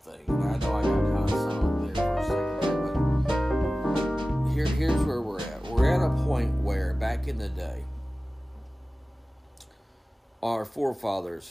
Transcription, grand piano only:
0.28 0.48 D#3 soft
0.28 0.48 G3 soft
0.28 0.48 A#3 soft
0.28 0.48 D4 medium
0.63 0.83 D#4 medium
0.63 0.83 A#4 medium
0.63 0.84 C5 soft
0.63 0.83 D#5 medium
0.82 1.26 D#3 medium
0.82 1.26 G3 medium
0.82 1.26 A#3 soft
0.82 0.96 C4 medium
0.82 1.26 D4 medium
0.82 0.96 D#4 medium
0.82 0.96 G4 medium
0.82 0.96 C5 medium
0.98 1.28 C4 soft
0.98 1.28 D#4 medium
0.98 1.28 G4 soft
0.98 1.27 C5 medium
1.31 1.61 C4 soft
1.31 1.61 D#4 medium
1.31 1.81 G4 medium
1.31 1.80 A#4 medium
1.62 1.81 F3 soft
1.62 1.81 G#3 soft
1.62 1.81 C4 soft
1.62 1.81 D4 medium
1.97 2.16 F4 medium
1.97 2.17 C5 medium
1.97 2.17 D5 medium
1.97 2.17 F5 medium
2.17 2.28 D#4 medium
2.17 2.28 D#5 medium
2.30 2.60 D#4 medium
2.30 2.60 G4 medium
2.30 2.60 B4 medium
2.30 2.60 D#5 medium
2.58 2.61 C#5 soft
2.62 2.81 D#3 soft
2.62 2.81 F3 soft
2.62 2.81 B3 soft
2.62 2.95 D4 medium
2.62 2.81 F4 soft
2.62 3.12 G4 medium
2.62 2.93 B4 medium
2.62 3.13 D5 medium
2.95 3.14 D#3 medium
2.95 3.14 G3 soft
2.95 3.14 A#3 soft
2.95 3.14 D4 medium
3.25 3.28 D5 medium
3.25 3.49 D#5 medium
3.30 3.49 D#4 medium
3.30 3.49 A#4 medium
3.30 3.49 C5 medium
3.50 3.62 C4 medium
3.50 3.62 D#4 medium
3.50 3.62 G4 medium
3.50 3.62 C5 medium
3.64 3.95 C4 medium
3.64 3.94 D#4 medium
3.64 3.95 G4 soft
3.64 3.94 C5 medium
3.84 3.95 D#3 medium
3.84 3.95 G3 medium
3.84 3.93 A#3 medium
3.84 3.95 D4 medium
3.94 4.48 A#3 medium
3.94 4.49 D#4 medium
3.94 4.49 G4 medium
3.94 4.48 A#4 medium
4.88 5.01 D#3 medium
4.88 5.01 G3 medium
4.88 5.01 A#3 medium
4.88 5.01 D4 medium
5.78 9.68 C3 medium
5.78 9.69 G3 medium
5.78 9.70 A#3 soft
5.78 9.71 D#4 medium
5.78 9.64 G4 medium

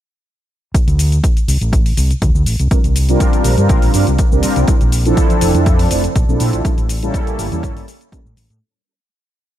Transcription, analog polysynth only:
2.71 2.78 G3 medium
2.71 2.78 C4 medium
2.71 2.78 D4 medium
2.71 2.78 F4 medium
2.71 2.78 A#4 medium
3.09 3.55 G3 medium
3.09 3.55 C4 medium
3.09 3.55 D4 medium
3.09 3.55 F4 medium
3.09 3.55 A#4 loud
3.58 3.91 G3 medium
3.58 3.92 C4 medium
3.58 3.92 D4 medium
3.58 3.92 F4 medium
3.58 3.92 A#4 medium
3.94 4.05 G3 medium
3.94 4.05 C4 medium
3.94 4.05 D4 medium
3.94 4.05 F4 medium
3.94 4.05 A#4 medium
4.31 4.65 G3 medium
4.31 4.65 C4 medium
4.31 4.65 D4 medium
4.31 4.65 F4 medium
4.31 4.66 A#4 medium
4.67 4.74 F3 medium
4.67 4.75 C4 medium
4.67 4.75 D4 medium
4.67 4.75 E4 medium
4.67 4.75 A4 medium
5.05 5.52 F3 loud
5.05 5.52 C4 medium
5.05 5.52 D4 medium
5.05 5.52 E4 medium
5.05 5.52 A4 loud
5.54 5.88 F3 medium
5.54 5.88 C4 medium
5.54 5.88 D4 medium
5.54 5.88 E4 medium
5.54 5.89 A4 medium
5.90 6.01 F3 medium
5.90 6.02 C4 medium
5.90 6.02 D4 medium
5.90 6.02 E4 medium
5.90 6.02 A4 medium
6.28 6.62 F3 medium
6.28 6.62 C4 medium
6.28 6.62 D4 medium
6.28 6.62 E4 medium
6.28 6.62 A4 medium
6.65 6.71 G3 medium
6.65 6.72 A#3 medium
6.65 6.72 C#4 medium
6.65 6.72 E4 medium
6.65 6.72 A4 medium
7.02 7.48 G3 loud
7.02 7.48 A#3 medium
7.02 7.49 C#4 medium
7.02 7.49 E4 medium
7.02 7.49 A4 loud
7.51 7.85 G3 medium
7.51 7.85 A#3 medium
7.51 7.85 C#4 medium
7.51 7.85 E4 medium
7.51 7.86 A4 medium
8.12 8.19 G3 medium
8.12 8.19 A#3 medium
8.12 8.19 C#4 medium
8.12 8.19 E4 medium
8.12 8.19 A4 loud

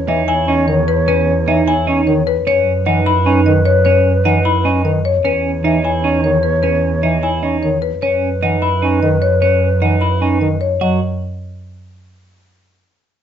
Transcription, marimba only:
0.08 0.34 E5 medium
0.28 0.54 G#5 medium
0.68 0.94 C#5 medium
0.88 1.07 B4 medium
1.08 1.33 B4 medium
1.48 1.73 E5 medium
1.68 1.93 G#5 medium
2.07 2.33 C#5 medium
2.27 2.53 B4 medium
2.47 2.73 C#5 medium
2.86 3.12 F#5 medium
3.06 3.32 B5 medium
3.46 3.72 D#5 medium
3.65 3.84 C#5 medium
3.85 4.11 C#5 medium
4.25 4.51 F#5 medium
4.45 4.71 B5 medium
4.85 5.11 D#5 medium
5.05 5.31 C#5 medium
5.25 5.51 B4 medium
5.65 5.90 E5 medium
5.85 6.10 G#5 medium
6.24 6.50 C#5 medium
6.43 6.62 B4 medium
6.63 6.89 B4 medium
7.03 7.29 E5 medium
7.23 7.49 G#5 medium
7.63 7.89 C#5 medium
7.82 8.08 B4 medium
8.02 8.28 C#5 medium
8.43 8.68 F#5 medium
8.62 8.88 B5 medium
9.03 9.28 D#5 medium
9.22 9.41 C#5 medium
9.42 9.68 C#5 medium
9.82 10.07 F#5 medium
10.01 10.27 B5 medium
10.41 10.67 D#5 soft
10.61 10.87 C#5 medium
10.81 11.00 D#5 medium

